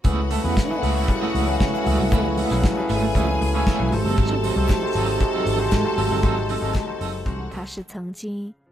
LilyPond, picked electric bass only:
\new Staff \with { instrumentName = "Picked electric bass" } { \clef bass \time 4/4 \key fis \dorian \tempo 4 = 117 cis,8. e,16 r8 cis,8 r8 cis,8 cis16 r16 cis,16 bis,,16 | cis,8. b,,16 r8 gis,,8 cis,8 cis,8 r16 b,,16 gis,,16 g,,16 | gis,,8. bis,,16 r8 gis,,8 r8 gis,,8 gis,16 r16 gis,,16 g,,16 | gis,,8. gis,,16 r8 fis,,8 bis,,8 bis,,8 r16 b,,16 fis,,16 g,,16 | }